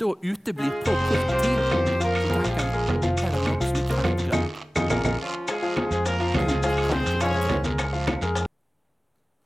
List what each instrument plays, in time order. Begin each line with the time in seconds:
0.58 horn section G#3 F4 G#4
0.85 fingered electric bass F1, horn section C4 G#4 C5, high conga, high timbale, long guiro, claves, maracas
1.00 grand piano G#3 G#4 C5, high conga, maracas
1.14 high conga, high timbale, low timbale, short guiro, claves, maracas
1.28 fingered electric bass C2, grand piano F3 F4 F5, horn section C4 G4 C5, high conga, short guiro, maracas
1.43 high conga, high timbale, long guiro, maracas
1.57 grand piano A#3 A#4 C5, high conga, high timbale, maracas
1.71 fingered electric bass F2, grand piano F3 F4 F5, high conga, high timbale, low timbale, short guiro, claves, maracas
1.86 high conga, short guiro, maracas
2.00 grand piano F3 F4 F5, horn section A#3 F4 A#4, high conga, high timbale, long guiro, maracas
2.15 high conga, high timbale, claves, maracas
2.30 grand piano G#3 G#4 C5, high conga, low timbale, short guiro, maracas
2.44 fingered electric bass A#1, grand piano F3 F4 F5, horn section G#3 F4 G#4, high conga, high timbale, short guiro, maracas
2.59 high conga, high timbale, long guiro, claves, maracas
2.73 grand piano G#3 G#4 A#4, high conga, maracas
2.88 fingered electric bass F1, grand piano G#3 G#4 A#4, high conga, high timbale, low timbale, short guiro, maracas
3.02 grand piano F3 F4 F5, high conga, short guiro, maracas
3.17 high conga, high timbale, long guiro, claves, maracas
3.32 grand piano G#3 G#4 C5, high conga, maracas
3.46 high conga, high timbale, low timbale, short guiro, claves, maracas
3.60 fingered electric bass C2, grand piano F3 F4 F5, high conga, short guiro, maracas
3.75 high conga, high timbale, long guiro, maracas
3.89 grand piano A#3 A#4 C5, high conga, high timbale, maracas
4.03 fingered electric bass F2, grand piano F3 F4 F5, high conga, high timbale, low timbale, short guiro, claves, maracas
4.18 short guiro, maracas
4.32 fingered electric bass F2, grand piano D#4 F4 G#4, high conga, high timbale, long guiro, claves, maracas
4.76 fingered electric bass F2, grand piano D#4 F4 G#4, high conga, high timbale, long guiro, claves, maracas
4.90 fingered electric bass A#1, grand piano F4 G#4 A#4, high conga, high timbale, long guiro, claves, maracas
5.04 fingered electric bass A#1, grand piano F4 G#4 A#4, high conga, high timbale, long guiro, claves, maracas
5.21 horn section F3 C#4 F4
5.47 horn section G#3 F4 G#4, high bongo, high conga, high timbale, long guiro, claves, maracas
5.62 grand piano F3 F4 F5, high bongo, high conga, maracas
5.76 high bongo, high conga, high timbale, low timbale, short guiro, claves, maracas
5.91 fingered electric bass F2, grand piano G#3 G#4 C5, high bongo, high conga, short guiro, maracas
6.05 horn section A#3 F4 A#4, high bongo, high conga, high timbale, long guiro, maracas
6.19 grand piano F3 F4 F5, high bongo, high conga, high timbale, maracas
6.34 fingered electric bass C#2, horn section G#3 F4 G#4, high bongo, low bongo, high conga, high timbale, low timbale, short guiro, claves, maracas
6.48 grand piano F3 F4 F5, high conga, short guiro, maracas
6.63 grand piano F3 F4 F5, horn section G#3 F4 G#4, high bongo, high conga, high timbale, long guiro, maracas
6.77 high bongo, high conga, high timbale, claves, maracas
6.92 grand piano G#3 G#4 C5, horn section C4 G#4 C5, high bongo, high conga, low timbale, short guiro, maracas
7.06 fingered electric bass F2, high bongo, high conga, high timbale, short guiro, maracas
7.20 grand piano F3 F4 F5, horn section C#4 G#4 C#5, high bongo, high conga, high timbale, long guiro, claves, maracas
7.35 grand piano G#3 G#4 C5, high bongo, high conga, maracas
7.49 fingered electric bass C#2, high bongo, low bongo, high conga, high timbale, low timbale, short guiro, maracas
7.64 grand piano G#3 G#4 A#4, high conga, short guiro, maracas
7.78 high bongo, high conga, high timbale, long guiro, claves, maracas
7.93 grand piano F3 F4 F5, high bongo, high conga, maracas
8.07 high bongo, high conga, high timbale, low timbale, short guiro, claves, maracas
8.21 fingered electric bass F2, grand piano G#3 G#4 A#4, high bongo, high conga, short guiro, maracas
8.35 high bongo, high conga, high timbale, long guiro, maracas